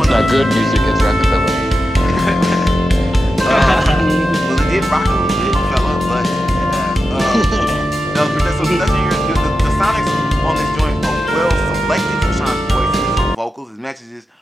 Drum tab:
HH |xxxxxxxx|xxxxxxxo|xxxxxxxx|xxxxxxxx|
SD |--o---o-|--o---o-|--o---o-|--o---o-|
BD |o--ooo-o|o--ooo-o|o--o-o-o|o--o-o-o|

HH |xxxxxxxx|xxxxxxxo|xxxxxxxx|
SD |--o---o-|--o---o-|--o---o-|
BD |---o-o-o|o--o-o--|o--o-o-o|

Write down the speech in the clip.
It's not good music. It's Rockefeller music. um, well, it did rock a little bit, fella, but head ass. Um, no, the produ- so production here is good. The, the sonics on this joint are well selected for Sean's voices, his vocals, his messages,